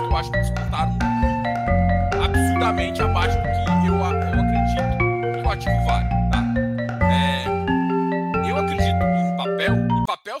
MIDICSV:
0, 0, Header, 1, 5, 480
1, 0, Start_track
1, 0, Key_signature, -1, "major"
1, 0, Tempo, 444444
1, 1800, Time_signature, 12, 3, 24, 8
1, 10859, End_track
2, 0, Start_track
2, 0, Title_t, "Flute"
2, 0, Program_c, 0, 73
2, 0, Note_on_c, 0, 82, 92
2, 173, Note_off_c, 0, 82, 0
2, 1089, Note_on_c, 0, 81, 100
2, 1562, Note_on_c, 0, 77, 90
2, 1579, Note_off_c, 0, 81, 0
2, 2286, Note_on_c, 0, 79, 89
2, 2302, Note_off_c, 0, 77, 0
2, 2448, Note_off_c, 0, 79, 0
2, 2448, Note_on_c, 0, 79, 61
2, 2542, Note_on_c, 0, 77, 96
2, 2558, Note_off_c, 0, 79, 0
2, 3031, Note_on_c, 0, 76, 82
2, 3047, Note_off_c, 0, 77, 0
2, 3257, Note_off_c, 0, 76, 0
2, 3273, Note_on_c, 0, 79, 99
2, 3521, Note_on_c, 0, 77, 88
2, 3537, Note_off_c, 0, 79, 0
2, 3736, Note_off_c, 0, 77, 0
2, 3743, Note_on_c, 0, 77, 86
2, 3957, Note_off_c, 0, 77, 0
2, 3976, Note_on_c, 0, 81, 91
2, 4193, Note_off_c, 0, 81, 0
2, 4229, Note_on_c, 0, 79, 90
2, 4468, Note_on_c, 0, 77, 80
2, 4485, Note_off_c, 0, 79, 0
2, 4696, Note_off_c, 0, 77, 0
2, 4712, Note_on_c, 0, 77, 96
2, 5186, Note_on_c, 0, 79, 82
2, 5202, Note_off_c, 0, 77, 0
2, 5416, Note_on_c, 0, 77, 86
2, 5432, Note_off_c, 0, 79, 0
2, 5890, Note_off_c, 0, 77, 0
2, 5906, Note_on_c, 0, 79, 85
2, 6135, Note_on_c, 0, 77, 81
2, 6151, Note_off_c, 0, 79, 0
2, 6849, Note_off_c, 0, 77, 0
2, 7573, Note_on_c, 0, 81, 118
2, 8015, Note_off_c, 0, 81, 0
2, 8059, Note_on_c, 0, 79, 93
2, 8274, Note_off_c, 0, 79, 0
2, 8294, Note_on_c, 0, 81, 99
2, 9012, Note_on_c, 0, 79, 104
2, 9029, Note_off_c, 0, 81, 0
2, 9486, Note_off_c, 0, 79, 0
2, 9493, Note_on_c, 0, 77, 102
2, 10200, Note_on_c, 0, 74, 79
2, 10216, Note_off_c, 0, 77, 0
2, 10679, Note_off_c, 0, 74, 0
2, 10859, End_track
3, 0, Start_track
3, 0, Title_t, "Balafon"
3, 0, Program_c, 1, 12
3, 0, Note_on_c, 1, 65, 75
3, 0, Note_on_c, 1, 70, 61
3, 0, Note_on_c, 1, 72, 66
3, 119, Note_on_c, 1, 79, 65
3, 122, Note_off_c, 1, 65, 0
3, 125, Note_off_c, 1, 72, 0
3, 362, Note_on_c, 1, 74, 82
3, 603, Note_off_c, 1, 70, 0
3, 829, Note_off_c, 1, 79, 0
3, 841, Note_off_c, 1, 74, 0
3, 842, Note_on_c, 1, 79, 61
3, 1085, Note_on_c, 1, 58, 83
3, 1322, Note_on_c, 1, 72, 62
3, 1562, Note_off_c, 1, 79, 0
3, 1563, Note_off_c, 1, 58, 0
3, 1563, Note_on_c, 1, 74, 62
3, 1811, Note_on_c, 1, 53, 75
3, 2033, Note_off_c, 1, 74, 0
3, 2042, Note_off_c, 1, 72, 0
3, 2046, Note_on_c, 1, 74, 65
3, 2285, Note_on_c, 1, 67, 69
3, 2287, Note_off_c, 1, 53, 0
3, 2528, Note_on_c, 1, 60, 84
3, 2763, Note_on_c, 1, 65, 65
3, 2764, Note_off_c, 1, 74, 0
3, 2999, Note_on_c, 1, 74, 65
3, 3004, Note_off_c, 1, 67, 0
3, 3005, Note_off_c, 1, 60, 0
3, 3234, Note_on_c, 1, 69, 83
3, 3481, Note_on_c, 1, 70, 63
3, 3483, Note_off_c, 1, 65, 0
3, 3708, Note_off_c, 1, 74, 0
3, 3718, Note_off_c, 1, 69, 0
3, 3721, Note_on_c, 1, 74, 60
3, 3953, Note_on_c, 1, 53, 78
3, 4193, Note_on_c, 1, 67, 61
3, 4202, Note_off_c, 1, 70, 0
3, 4438, Note_off_c, 1, 53, 0
3, 4439, Note_on_c, 1, 69, 62
3, 4442, Note_off_c, 1, 74, 0
3, 4676, Note_on_c, 1, 58, 75
3, 4918, Note_off_c, 1, 67, 0
3, 4918, Note_on_c, 1, 79, 65
3, 4921, Note_off_c, 1, 69, 0
3, 5150, Note_on_c, 1, 72, 64
3, 5160, Note_off_c, 1, 58, 0
3, 5398, Note_on_c, 1, 65, 82
3, 5641, Note_off_c, 1, 79, 0
3, 5647, Note_on_c, 1, 70, 62
3, 5877, Note_off_c, 1, 72, 0
3, 5878, Note_on_c, 1, 79, 62
3, 5881, Note_off_c, 1, 65, 0
3, 6119, Note_on_c, 1, 74, 73
3, 6360, Note_on_c, 1, 77, 60
3, 6365, Note_off_c, 1, 70, 0
3, 6586, Note_off_c, 1, 79, 0
3, 6599, Note_on_c, 1, 79, 58
3, 6601, Note_off_c, 1, 74, 0
3, 6843, Note_on_c, 1, 58, 77
3, 7081, Note_off_c, 1, 77, 0
3, 7083, Note_on_c, 1, 72, 62
3, 7321, Note_off_c, 1, 79, 0
3, 7323, Note_off_c, 1, 58, 0
3, 7327, Note_on_c, 1, 74, 58
3, 7571, Note_on_c, 1, 53, 84
3, 7803, Note_off_c, 1, 72, 0
3, 7805, Note_off_c, 1, 74, 0
3, 8047, Note_off_c, 1, 53, 0
3, 8055, Note_on_c, 1, 67, 67
3, 8289, Note_on_c, 1, 60, 85
3, 8515, Note_off_c, 1, 67, 0
3, 8528, Note_on_c, 1, 67, 64
3, 8765, Note_off_c, 1, 60, 0
3, 8767, Note_on_c, 1, 74, 62
3, 9007, Note_on_c, 1, 69, 81
3, 9233, Note_off_c, 1, 67, 0
3, 9246, Note_on_c, 1, 67, 62
3, 9474, Note_off_c, 1, 74, 0
3, 9483, Note_off_c, 1, 69, 0
3, 9487, Note_on_c, 1, 74, 64
3, 9728, Note_on_c, 1, 53, 81
3, 9963, Note_off_c, 1, 67, 0
3, 10203, Note_off_c, 1, 53, 0
3, 10203, Note_off_c, 1, 74, 0
3, 10207, Note_on_c, 1, 67, 62
3, 10444, Note_on_c, 1, 58, 81
3, 10683, Note_off_c, 1, 67, 0
3, 10689, Note_on_c, 1, 82, 70
3, 10859, Note_off_c, 1, 58, 0
3, 10859, Note_off_c, 1, 82, 0
3, 10859, End_track
4, 0, Start_track
4, 0, Title_t, "Upright bass"
4, 0, Program_c, 2, 32
4, 0, Note_on_c, 2, 46, 86
4, 323, Note_off_c, 2, 46, 0
4, 366, Note_on_c, 2, 34, 87
4, 811, Note_off_c, 2, 34, 0
4, 852, Note_on_c, 2, 34, 88
4, 1070, Note_off_c, 2, 34, 0
4, 1097, Note_on_c, 2, 46, 81
4, 1766, Note_off_c, 2, 46, 0
4, 1810, Note_on_c, 2, 29, 93
4, 2254, Note_off_c, 2, 29, 0
4, 2289, Note_on_c, 2, 29, 80
4, 2509, Note_off_c, 2, 29, 0
4, 2527, Note_on_c, 2, 41, 86
4, 3202, Note_off_c, 2, 41, 0
4, 3239, Note_on_c, 2, 29, 92
4, 3688, Note_off_c, 2, 29, 0
4, 3717, Note_on_c, 2, 29, 89
4, 3943, Note_off_c, 2, 29, 0
4, 3969, Note_on_c, 2, 41, 86
4, 4643, Note_off_c, 2, 41, 0
4, 4681, Note_on_c, 2, 34, 92
4, 5129, Note_off_c, 2, 34, 0
4, 5167, Note_on_c, 2, 34, 82
4, 5389, Note_off_c, 2, 34, 0
4, 5397, Note_on_c, 2, 46, 80
4, 6077, Note_off_c, 2, 46, 0
4, 6117, Note_on_c, 2, 34, 89
4, 6567, Note_off_c, 2, 34, 0
4, 6599, Note_on_c, 2, 34, 88
4, 6824, Note_off_c, 2, 34, 0
4, 6834, Note_on_c, 2, 46, 82
4, 7515, Note_off_c, 2, 46, 0
4, 7569, Note_on_c, 2, 41, 91
4, 8013, Note_off_c, 2, 41, 0
4, 8053, Note_on_c, 2, 41, 83
4, 8272, Note_off_c, 2, 41, 0
4, 8287, Note_on_c, 2, 53, 92
4, 8961, Note_off_c, 2, 53, 0
4, 9005, Note_on_c, 2, 41, 91
4, 9450, Note_off_c, 2, 41, 0
4, 9488, Note_on_c, 2, 41, 90
4, 9708, Note_off_c, 2, 41, 0
4, 10448, Note_on_c, 2, 34, 96
4, 10859, Note_off_c, 2, 34, 0
4, 10859, End_track
5, 0, Start_track
5, 0, Title_t, "Calabash"
5, 115, Note_on_c, 9, 36, 62
5, 223, Note_off_c, 9, 36, 0
5, 371, Note_on_c, 9, 38, 20
5, 479, Note_off_c, 9, 38, 0
5, 611, Note_on_c, 9, 38, 66
5, 719, Note_off_c, 9, 38, 0
5, 733, Note_on_c, 9, 36, 49
5, 841, Note_off_c, 9, 36, 0
5, 1089, Note_on_c, 9, 38, 69
5, 1197, Note_off_c, 9, 38, 0
5, 1322, Note_on_c, 9, 36, 64
5, 1430, Note_off_c, 9, 36, 0
5, 1557, Note_on_c, 9, 38, 20
5, 1665, Note_off_c, 9, 38, 0
5, 1680, Note_on_c, 9, 38, 58
5, 1788, Note_off_c, 9, 38, 0
5, 1798, Note_on_c, 9, 36, 67
5, 1798, Note_on_c, 9, 38, 21
5, 1906, Note_off_c, 9, 36, 0
5, 1906, Note_off_c, 9, 38, 0
5, 1931, Note_on_c, 9, 38, 22
5, 2039, Note_off_c, 9, 38, 0
5, 2165, Note_on_c, 9, 38, 21
5, 2273, Note_off_c, 9, 38, 0
5, 2294, Note_on_c, 9, 38, 66
5, 2402, Note_off_c, 9, 38, 0
5, 2405, Note_on_c, 9, 36, 57
5, 2513, Note_off_c, 9, 36, 0
5, 2876, Note_on_c, 9, 38, 49
5, 2984, Note_off_c, 9, 38, 0
5, 3007, Note_on_c, 9, 36, 62
5, 3115, Note_off_c, 9, 36, 0
5, 3241, Note_on_c, 9, 38, 20
5, 3349, Note_off_c, 9, 38, 0
5, 3481, Note_on_c, 9, 38, 64
5, 3589, Note_off_c, 9, 38, 0
5, 3601, Note_on_c, 9, 36, 44
5, 3709, Note_off_c, 9, 36, 0
5, 3968, Note_on_c, 9, 38, 61
5, 4076, Note_off_c, 9, 38, 0
5, 4198, Note_on_c, 9, 36, 56
5, 4306, Note_off_c, 9, 36, 0
5, 4436, Note_on_c, 9, 38, 17
5, 4544, Note_off_c, 9, 38, 0
5, 4558, Note_on_c, 9, 38, 43
5, 4666, Note_off_c, 9, 38, 0
5, 4684, Note_on_c, 9, 36, 55
5, 4684, Note_on_c, 9, 38, 18
5, 4792, Note_off_c, 9, 36, 0
5, 4792, Note_off_c, 9, 38, 0
5, 4928, Note_on_c, 9, 38, 17
5, 5036, Note_off_c, 9, 38, 0
5, 5173, Note_on_c, 9, 38, 56
5, 5281, Note_off_c, 9, 38, 0
5, 5286, Note_on_c, 9, 36, 46
5, 5286, Note_on_c, 9, 38, 18
5, 5394, Note_off_c, 9, 36, 0
5, 5394, Note_off_c, 9, 38, 0
5, 5654, Note_on_c, 9, 38, 18
5, 5762, Note_off_c, 9, 38, 0
5, 5770, Note_on_c, 9, 38, 44
5, 5878, Note_off_c, 9, 38, 0
5, 5890, Note_on_c, 9, 36, 58
5, 5998, Note_off_c, 9, 36, 0
5, 6000, Note_on_c, 9, 38, 18
5, 6108, Note_off_c, 9, 38, 0
5, 6247, Note_on_c, 9, 38, 18
5, 6355, Note_off_c, 9, 38, 0
5, 6362, Note_on_c, 9, 38, 61
5, 6470, Note_off_c, 9, 38, 0
5, 6475, Note_on_c, 9, 36, 42
5, 6583, Note_off_c, 9, 36, 0
5, 6839, Note_on_c, 9, 38, 65
5, 6947, Note_off_c, 9, 38, 0
5, 6958, Note_on_c, 9, 38, 19
5, 7066, Note_off_c, 9, 38, 0
5, 7085, Note_on_c, 9, 36, 59
5, 7085, Note_on_c, 9, 38, 18
5, 7193, Note_off_c, 9, 36, 0
5, 7193, Note_off_c, 9, 38, 0
5, 7442, Note_on_c, 9, 38, 48
5, 7550, Note_off_c, 9, 38, 0
5, 10859, End_track
0, 0, End_of_file